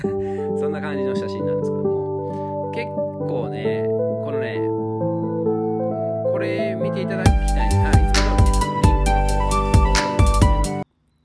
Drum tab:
HH |------------------------|------------------------|------------------------|------------------------|
CP |------------------------|------------------------|------------------------|------------------------|
BD |------------------------|------------------------|------------------------|------------------------|

HH |x--x--x--x--x--xxxx--x--|x--x--x--x--x--xxxx--x--|
CP |------------x-----------|------------x-----------|
BD |o--------o-----o-----o--|---------o-----o--o-----|